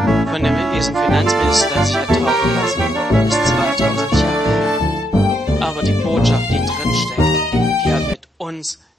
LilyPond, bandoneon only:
\new Staff \with { instrumentName = "Bandoneon" } { \time 3/4 \key d \minor \tempo 4 = 177 <cis' e'>8 <a cis'>8 <cis' e'>4. <d' f'>8 | <d' g'>8 <f' a'>4 <e' g'>8 <d' f'>8 <e' g'>8 | <e' a'>8 <g' bes'>4 <f' a'>8 <e' g'>8 <bes d'>8 | <cis' e'>8 <d' f'>4 <cis' e'>8 <cis' e'>8 <a cis'>8 |
<a d'>2 r4 | \key g \minor r2. | r2. | r2. | }